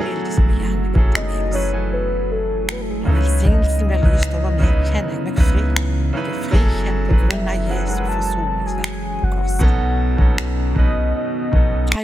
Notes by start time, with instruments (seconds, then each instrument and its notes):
Already playing: grand piano F#3, ambient pad A3 F#4
0.00 ambient pad E3 F#3, grand piano C#4 E4 G#4 A4
0.37 808-style bass F#1, kick
0.94 808-style bass F#1, grand piano F#3 C#4 E4 G#4 A4, kick
1.15 soft synth lead D#5, finger snap
1.51 grand piano F#3 C#4 E4 G#4, soft synth lead C#5
1.55 grand piano B4
1.71 grand piano F#3 C#4 E4 G#5
1.75 grand piano A4
1.93 soft synth lead B4
2.32 soft synth lead A4
2.69 soft synth lead B4, finger snap
2.81 soft synth lead A4
2.90 soft synth lead G#4
2.99 soft synth lead A4
3.05 808-style bass C#2, grand piano C#3 C#4 D#4 E4, ambient pad C#3 E3 B3, soft synth lead C#5
3.09 grand piano A4
3.16 grand piano B4
3.45 808-style bass C#2, soft synth lead D#5, kick
4.01 808-style bass C#2, grand piano C#3 C#4 D#4 E4, kick
4.05 grand piano B4
4.23 finger snap
4.59 808-style bass C#2, grand piano C#3 C#4 D#4 E4, kick
4.63 grand piano B4
5.36 808-style bass C#2, grand piano C#3 C#4 D#4 E4, kick
5.40 grand piano B4
5.76 finger snap
6.13 grand piano C#3 C#4 D#4 E4
6.17 grand piano B4
6.51 808-style bass F#1, ambient pad E3 C#4 F#4, grand piano F#3 C#4 E4 G#4, kick
6.55 grand piano A4
7.09 808-style bass F#1, grand piano F#3 C#4 E4 G#4, kick
7.13 grand piano B4
7.31 soft synth lead E5, finger snap
7.67 grand piano F#3 C#4 E4 G#4, soft synth lead F#5
7.71 grand piano B4
7.86 grand piano F#3 G#3 C#4 E4
7.90 grand piano A#4
7.97 grand piano B4
8.08 soft synth lead A5
8.66 soft synth lead G#5
8.84 finger snap
9.23 808-style bass F#1, soft synth lead F#5
9.59 808-style bass B1, grand piano B2 B3 C#4 D#4, ambient pad D#3 B3, soft synth lead F#5, kick
9.63 grand piano A4
10.17 808-style bass B1, grand piano B2 B3 C#4 D#4, kick
10.21 grand piano A4
10.38 finger snap
10.75 808-style bass B1, grand piano B2 B3 C#4 D#4, soft synth lead D#5, kick
10.79 grand piano B4
11.16 soft synth lead D#5
11.51 808-style bass B1, grand piano B2 B3 C#4 D#4, kick
11.56 grand piano A4
11.92 finger snap